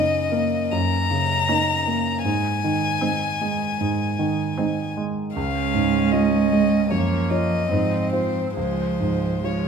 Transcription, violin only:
0, 0, Header, 1, 2, 480
1, 0, Start_track
1, 0, Key_signature, -5, "major"
1, 0, Tempo, 778210
1, 1383, Time_signature, 4, 2, 24, 8
1, 4263, Tempo, 803213
1, 4743, Tempo, 867052
1, 5830, End_track
2, 0, Start_track
2, 0, Title_t, "Violin"
2, 0, Program_c, 0, 40
2, 0, Note_on_c, 0, 75, 68
2, 442, Note_on_c, 0, 82, 70
2, 451, Note_off_c, 0, 75, 0
2, 1380, Note_off_c, 0, 82, 0
2, 1384, Note_on_c, 0, 80, 63
2, 3042, Note_off_c, 0, 80, 0
2, 3302, Note_on_c, 0, 77, 56
2, 3779, Note_on_c, 0, 75, 53
2, 3788, Note_off_c, 0, 77, 0
2, 4260, Note_on_c, 0, 73, 44
2, 4269, Note_off_c, 0, 75, 0
2, 4497, Note_on_c, 0, 75, 48
2, 4506, Note_off_c, 0, 73, 0
2, 4971, Note_off_c, 0, 75, 0
2, 4974, Note_on_c, 0, 72, 45
2, 5209, Note_off_c, 0, 72, 0
2, 5213, Note_on_c, 0, 72, 51
2, 5704, Note_on_c, 0, 73, 41
2, 5712, Note_off_c, 0, 72, 0
2, 5830, Note_off_c, 0, 73, 0
2, 5830, End_track
0, 0, End_of_file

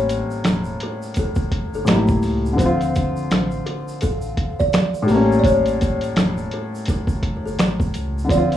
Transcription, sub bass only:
0, 0, Header, 1, 2, 480
1, 0, Start_track
1, 0, Tempo, 714286
1, 1735, Time_signature, 4, 2, 24, 8
1, 5756, End_track
2, 0, Start_track
2, 0, Title_t, "Sub bass"
2, 0, Program_c, 0, 38
2, 0, Note_on_c, 0, 33, 112
2, 153, Note_off_c, 0, 33, 0
2, 296, Note_on_c, 0, 28, 100
2, 508, Note_off_c, 0, 28, 0
2, 1160, Note_on_c, 0, 31, 96
2, 1245, Note_off_c, 0, 31, 0
2, 1259, Note_on_c, 0, 33, 97
2, 1470, Note_off_c, 0, 33, 0
2, 1502, Note_on_c, 0, 37, 99
2, 1711, Note_off_c, 0, 37, 0
2, 1735, Note_on_c, 0, 26, 108
2, 2075, Note_off_c, 0, 26, 0
2, 2222, Note_on_c, 0, 33, 95
2, 2431, Note_off_c, 0, 33, 0
2, 2707, Note_on_c, 0, 33, 99
2, 2914, Note_off_c, 0, 33, 0
2, 3419, Note_on_c, 0, 33, 97
2, 3630, Note_off_c, 0, 33, 0
2, 3655, Note_on_c, 0, 33, 111
2, 3995, Note_off_c, 0, 33, 0
2, 4135, Note_on_c, 0, 28, 103
2, 4348, Note_off_c, 0, 28, 0
2, 5003, Note_on_c, 0, 31, 97
2, 5086, Note_off_c, 0, 31, 0
2, 5103, Note_on_c, 0, 33, 96
2, 5312, Note_off_c, 0, 33, 0
2, 5341, Note_on_c, 0, 37, 87
2, 5551, Note_off_c, 0, 37, 0
2, 5575, Note_on_c, 0, 26, 116
2, 5756, Note_off_c, 0, 26, 0
2, 5756, End_track
0, 0, End_of_file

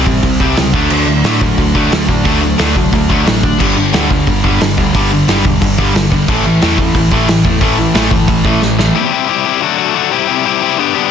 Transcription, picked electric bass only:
0, 0, Header, 1, 2, 480
1, 0, Start_track
1, 0, Tempo, 337079
1, 1293, Time_signature, 4, 2, 24, 8
1, 7526, Tempo, 333148
1, 15906, End_track
2, 0, Start_track
2, 0, Title_t, "Picked electric bass"
2, 0, Program_c, 0, 34
2, 92, Note_on_c, 0, 33, 88
2, 275, Note_off_c, 0, 33, 0
2, 333, Note_on_c, 0, 36, 97
2, 516, Note_off_c, 0, 36, 0
2, 576, Note_on_c, 0, 36, 95
2, 759, Note_off_c, 0, 36, 0
2, 821, Note_on_c, 0, 37, 85
2, 1002, Note_off_c, 0, 37, 0
2, 1052, Note_on_c, 0, 38, 86
2, 1237, Note_off_c, 0, 38, 0
2, 1289, Note_on_c, 0, 38, 97
2, 1476, Note_off_c, 0, 38, 0
2, 1525, Note_on_c, 0, 38, 84
2, 1714, Note_off_c, 0, 38, 0
2, 1766, Note_on_c, 0, 45, 88
2, 2140, Note_off_c, 0, 45, 0
2, 2256, Note_on_c, 0, 38, 93
2, 2441, Note_off_c, 0, 38, 0
2, 2494, Note_on_c, 0, 38, 96
2, 2680, Note_off_c, 0, 38, 0
2, 2734, Note_on_c, 0, 38, 87
2, 2920, Note_off_c, 0, 38, 0
2, 2971, Note_on_c, 0, 45, 93
2, 3159, Note_off_c, 0, 45, 0
2, 3210, Note_on_c, 0, 38, 96
2, 3582, Note_off_c, 0, 38, 0
2, 3696, Note_on_c, 0, 38, 89
2, 3881, Note_off_c, 0, 38, 0
2, 3927, Note_on_c, 0, 36, 83
2, 4116, Note_off_c, 0, 36, 0
2, 4169, Note_on_c, 0, 38, 88
2, 4357, Note_off_c, 0, 38, 0
2, 4410, Note_on_c, 0, 38, 90
2, 4597, Note_off_c, 0, 38, 0
2, 4657, Note_on_c, 0, 33, 83
2, 5025, Note_off_c, 0, 33, 0
2, 5126, Note_on_c, 0, 31, 92
2, 5314, Note_off_c, 0, 31, 0
2, 5370, Note_on_c, 0, 31, 85
2, 5556, Note_off_c, 0, 31, 0
2, 5603, Note_on_c, 0, 38, 93
2, 5975, Note_off_c, 0, 38, 0
2, 6088, Note_on_c, 0, 31, 88
2, 6274, Note_off_c, 0, 31, 0
2, 6328, Note_on_c, 0, 31, 92
2, 6513, Note_off_c, 0, 31, 0
2, 6565, Note_on_c, 0, 31, 87
2, 6750, Note_off_c, 0, 31, 0
2, 6805, Note_on_c, 0, 38, 88
2, 6990, Note_off_c, 0, 38, 0
2, 7044, Note_on_c, 0, 31, 94
2, 7411, Note_off_c, 0, 31, 0
2, 7522, Note_on_c, 0, 31, 95
2, 7708, Note_off_c, 0, 31, 0
2, 7766, Note_on_c, 0, 28, 88
2, 7950, Note_off_c, 0, 28, 0
2, 8008, Note_on_c, 0, 31, 95
2, 8192, Note_off_c, 0, 31, 0
2, 8245, Note_on_c, 0, 31, 95
2, 8431, Note_off_c, 0, 31, 0
2, 8480, Note_on_c, 0, 31, 86
2, 8852, Note_off_c, 0, 31, 0
2, 8967, Note_on_c, 0, 33, 106
2, 9152, Note_off_c, 0, 33, 0
2, 9207, Note_on_c, 0, 33, 90
2, 9392, Note_off_c, 0, 33, 0
2, 9450, Note_on_c, 0, 40, 92
2, 9819, Note_off_c, 0, 40, 0
2, 9921, Note_on_c, 0, 33, 97
2, 10109, Note_off_c, 0, 33, 0
2, 10166, Note_on_c, 0, 33, 94
2, 10352, Note_off_c, 0, 33, 0
2, 10404, Note_on_c, 0, 33, 86
2, 10591, Note_off_c, 0, 33, 0
2, 10638, Note_on_c, 0, 40, 96
2, 10827, Note_off_c, 0, 40, 0
2, 10883, Note_on_c, 0, 33, 105
2, 11254, Note_off_c, 0, 33, 0
2, 11354, Note_on_c, 0, 33, 96
2, 11545, Note_off_c, 0, 33, 0
2, 11599, Note_on_c, 0, 31, 89
2, 11787, Note_off_c, 0, 31, 0
2, 11842, Note_on_c, 0, 33, 96
2, 12029, Note_off_c, 0, 33, 0
2, 12086, Note_on_c, 0, 33, 96
2, 12272, Note_off_c, 0, 33, 0
2, 12325, Note_on_c, 0, 33, 86
2, 12694, Note_off_c, 0, 33, 0
2, 15906, End_track
0, 0, End_of_file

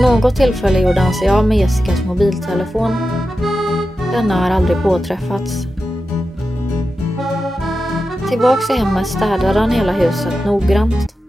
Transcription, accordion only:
0, 0, Header, 1, 2, 480
1, 0, Start_track
1, 0, Tempo, 301054
1, 1534, Time_signature, 4, 2, 24, 8
1, 17644, End_track
2, 0, Start_track
2, 0, Title_t, "Accordion"
2, 0, Program_c, 0, 21
2, 1357, Note_on_c, 0, 78, 82
2, 1542, Note_off_c, 0, 78, 0
2, 1571, Note_on_c, 0, 83, 89
2, 2000, Note_off_c, 0, 83, 0
2, 3832, Note_on_c, 0, 62, 72
2, 4231, Note_off_c, 0, 62, 0
2, 4506, Note_on_c, 0, 64, 86
2, 5166, Note_off_c, 0, 64, 0
2, 5216, Note_on_c, 0, 66, 83
2, 5298, Note_off_c, 0, 66, 0
2, 5434, Note_on_c, 0, 68, 102
2, 6109, Note_off_c, 0, 68, 0
2, 6348, Note_on_c, 0, 66, 92
2, 6788, Note_off_c, 0, 66, 0
2, 6837, Note_on_c, 0, 64, 76
2, 7083, Note_off_c, 0, 64, 0
2, 7131, Note_on_c, 0, 64, 71
2, 7302, Note_off_c, 0, 64, 0
2, 7341, Note_on_c, 0, 62, 78
2, 7766, Note_off_c, 0, 62, 0
2, 11435, Note_on_c, 0, 61, 82
2, 12060, Note_off_c, 0, 61, 0
2, 12103, Note_on_c, 0, 64, 89
2, 12876, Note_off_c, 0, 64, 0
2, 12891, Note_on_c, 0, 66, 89
2, 12974, Note_off_c, 0, 66, 0
2, 13095, Note_on_c, 0, 67, 94
2, 13209, Note_off_c, 0, 67, 0
2, 13381, Note_on_c, 0, 69, 99
2, 13803, Note_off_c, 0, 69, 0
2, 13854, Note_on_c, 0, 69, 90
2, 13936, Note_off_c, 0, 69, 0
2, 14054, Note_on_c, 0, 67, 97
2, 14291, Note_off_c, 0, 67, 0
2, 14350, Note_on_c, 0, 67, 86
2, 14429, Note_off_c, 0, 67, 0
2, 14575, Note_on_c, 0, 66, 93
2, 14793, Note_off_c, 0, 66, 0
2, 14828, Note_on_c, 0, 66, 85
2, 15009, Note_off_c, 0, 66, 0
2, 15038, Note_on_c, 0, 64, 84
2, 15289, Note_off_c, 0, 64, 0
2, 15340, Note_on_c, 0, 62, 79
2, 16671, Note_off_c, 0, 62, 0
2, 17644, End_track
0, 0, End_of_file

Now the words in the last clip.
något tillfälle gjorde han sig av med Jessicas mobiltelefon. Denna har aldrig påträffats. Tillbaks i hemmet städade han hela huset noggrant